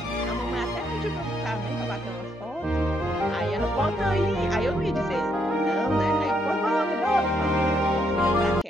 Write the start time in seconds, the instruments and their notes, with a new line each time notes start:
0.04 double bass section A#1, cello section A#2, viola section A#3 F4, violin section G#4 D5 D6
0.24 violin section C6
0.42 viola section A#3 F4, violin section G#4 D5 A#5
0.62 violin section C6
0.82 double bass section D#2, cello section D#3, viola section A#3 D#4, violin section G4 D#5 A#5
1.22 double bass section A#1, cello section A#2, viola section A#3 D#4, violin section A#4 D#5 G#5
1.62 viola section A#3 D#4, violin section D#5 G5
2.02 viola section A#3 F4, violin section C5
2.23 violin section D5
2.42 viola section C5
2.62 cello section D#2, double bass section D#2, bassoon D#3, french horn section D#3, trumpet D#4, violin section D#4 G4, clarinet D#4, oboe G4, flute section D#5
3.00 double bass section F1, cello section F2, bassoon F3, french horn section F3, trumpet F4, clarinet F4, violin section F4 G#4, oboe G#4, flute section F5
3.19 double bass section G1, cello section G2, french horn section G3, bassoon G3, clarinet G4, trumpet G4, violin section G4 A#4, oboe A#4, flute section G5
3.38 double bass section G#1, cello section G#2, french horn section G#3, bassoon G#3, violin section G#4 C5, trumpet G#4, clarinet G#4, oboe C5, flute section G#5
3.58 double bass section A#1, cello section A#2, french horn section A#3, bassoon A#3, trumpet A#4, viola section A#4, clarinet A#4, violin section A#4 D5, oboe D5, flute section A#5
3.78 double bass section G#1, cello section G#2, french horn section G#3, bassoon G#3, trumpet G#4, clarinet G#4, violin section G#4 C5, oboe C5, flute section G#5
3.96 double bass section G1, cello section G2, bassoon G3, french horn section G3, clarinet G4, trumpet G4, violin section G4 A#4, oboe A#4, flute section G5
4.35 double bass section F1, cello section F2, french horn section F3, bassoon F3, clarinet F4, trumpet F4, violin section F4 A#4, viola section G#4, oboe A#4, flute section F5
4.73 double bass section D#2, cello section D#3, french horn section G3 D#4, bassoon A#3, clarinet F4, viola section G4, trumpet A#4
4.93 clarinet D#4, violin section G4, oboe G4, flute section D#5
5.13 violin section A#3 D#4 A#4, bassoon C4, oboe A#4, flute section G5
5.32 violin section G#4, oboe G#4, flute section F5
5.51 bassoon A#3, violin section A#3 D#4 A#4, clarinet D4, oboe A#4, viola section A#4, flute section G5
5.70 clarinet D#4
5.89 double bass section G1, cello section G2, clarinet D#4, viola section G4, oboe D#5, violin section D#5, flute section A#5
6.09 clarinet D4
6.27 bassoon G3, violin section A#3 D#4 A#4, clarinet D#4, viola section A#4, oboe A#4, flute section G5
6.46 bassoon G#3
6.65 bassoon A#3, violin section A#3 D#4 G4, clarinet D#4, oboe G4, flute section D#5
6.84 clarinet F4
7.03 cello section D#2, double bass section D#2, french horn section G3 G4, bassoon C4, clarinet D#4, violin section D#4 G4 C5, trumpet C5, viola section C5, oboe C5, flute section G5
7.24 violin section C4 D#4 A#4, oboe A#4, flute section G5
7.42 bassoon D4, violin section D#4 G4, viola section C5
7.61 violin section C4 D#4
7.79 bassoon C4, clarinet D#4, violin section D#4 G4, viola section A#4
7.98 bassoon A#3, violin section C4 D#4
8.16 double bass section F1, cello section F2, violin section C4 G#4 F5, clarinet F4, viola section G#4, french horn section G#4, trumpet D5, oboe F5, flute section C6
8.34 violin section D4 F4 F5, oboe F5, flute section D6
8.54 violin section C4 G#4 F5, clarinet F4, oboe F5, flute section C6